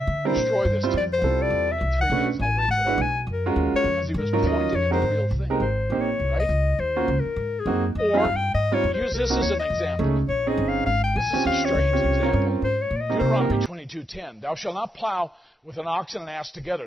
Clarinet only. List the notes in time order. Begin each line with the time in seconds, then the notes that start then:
Already playing: E5
0.27 C5
0.97 D5
1.13 C5
1.42 D5
1.72 E5
2.01 F#5
2.42 G#5
2.59 A5
2.71 F#5
3.02 G#5
3.33 A#4
3.76 C#5
4.18 A#4
4.48 D#5
4.76 C#5
4.93 C5
5.62 C5
6.01 C#5
6.40 D#5
6.80 C5
7.20 A#4
7.60 G#4
7.99 D#5
8.18 F5
8.36 G5
8.55 D#5
8.74 C#5
8.94 C5
9.14 A#4
9.42 C#5
9.60 D#5
10.29 C#5
10.49 D#5
10.69 F5
10.86 F5
11.04 G5
11.17 G#5
11.47 F5
11.65 C#5
12.64 C5
12.82 C#5
12.97 D5
13.01 D#5
13.20 C5
13.40 A#4
13.53 G4